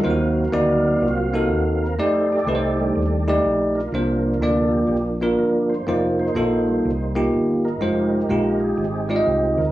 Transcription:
Already playing: F#4 A#4
0.04 D#2 D#3 F#3 A#3 C4 D#4 F4 C5 F5
0.10 F#4
0.52 D2 A#3 D#4 F#4 D5
0.78 A4
0.85 F#4
1.01 C2 F#3 A#3 C4 F4 F#4
1.33 A#3 D#4 F4 F#4 A4
1.50 D#2 F#4
1.82 A#4
1.99 F2 A3 D#4 G4 A4 C5 D5
2.32 G4 A4 D5
2.46 C2 A3 D#4 G4 B4
2.55 C5
2.79 D#3 G3 A3 D4
2.95 D#2
3.28 A3 D#4 G4 D5
3.44 A#1
3.75 D4 F4 A#4
3.92 C2 C3 F3 A#3 D4 F4 C5
4.40 D2 A#3 D4 F4 A4 D5
4.71 G4
4.87 A#1 A#3 D4 G4
5.21 A#3 D4 F4 A#4
5.38 G1 A#4
5.70 C5
5.87 F1 A#3 D#4 F4 C5 D5
6.19 D#4 C5
6.35 A#1 A#3 D#4 F4 A4
6.67 G3 A#3 D#4
6.85 C2
7.15 A#3 D#4 F4 G4
7.33 G1
7.65 D#4 A#4
7.81 F1 G#3 D#4 F4 G4 C5
8.12 D#4 A#4
8.29 A#1 G#3 D#4 F4 G4
8.60 G#4
8.76 G#1 C4 D#4 G#4
9.08 G#3 D#4 F4 D5
9.16 D#5
9.25 C2 G4
9.57 D2 A#4

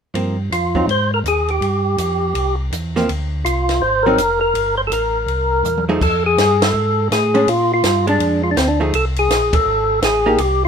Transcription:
0.14 G2 F3 A#3 C4, ride
0.51 F2 F4, hi-hat pedal, ride
0.75 F#3 C4 D#4, kick
0.88 G#2 C5, ride
1.14 A#4
1.24 D#2 G#4, hi-hat pedal, ride
1.48 G4, ride
1.61 G2, ride
1.98 F2, hi-hat pedal, ride
2.35 C2, ride
2.72 E2, hi-hat pedal, ride
2.96 F3 A#3 C4, snare
3.09 D2, ride
3.45 C2 F4, hi-hat pedal, ride
3.69 snare, ride
3.81 G#1 C5
4.03 F#3 C4 A#4
4.08 D#4
4.18 F1, hi-hat pedal, ride
4.41 A#4
4.55 G1, ride
4.77 C5
4.87 A1 A4
4.92 A#4, hi-hat pedal, ride
5.27 C2, ride
5.64 E2, floor tom, hi-hat pedal
5.77 mid tom
5.89 F3 A3 D#4 G#4, mid tom
6.01 F2 A4, kick, crash
6.26 G#4
6.37 G2, snare, hi-hat pedal, ride
6.62 A4, snare, ride
6.74 G#2
7.11 A2 G#4, snare, hi-hat pedal, ride
7.34 G#3 C#4 D4, ride
7.47 A#2 F4, ride
7.74 F4
7.83 G2, snare, hi-hat pedal, ride
8.07 G#3 D4, ride
8.20 F2, ride
8.44 F4
8.51 D4
8.57 D2 C4, snare, hi-hat pedal, ride
8.68 D4
8.80 F3 A3 D#4 G#4
8.93 C2 A4, ride
9.16 G#4, ride
9.29 A#1, snare, hi-hat pedal, ride
9.53 A#1 A4, kick, ride
9.65 G#1
10.02 A1 G#4, snare, hi-hat pedal, ride
10.26 A#3 D#4 G4
10.38 C2 G4, ride

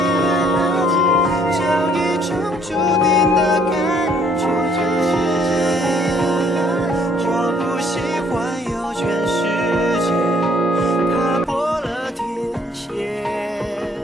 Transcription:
Already playing: F#2 F3 C#4 A#4 C#6
0.81 C6
1.28 A#5
2.72 D#2 F#3 D#4 C5 G#5
3.70 F#5
4.21 F2 F3 A4 F5
5.25 D#5
5.77 A#2 C#4 A#4 C#5
8.95 A#2 F3 C#4 A#4 D#5
9.95 G#4
10.44 C#5

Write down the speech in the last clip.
找一种注定的感觉。我不喜欢有全世界，踏破。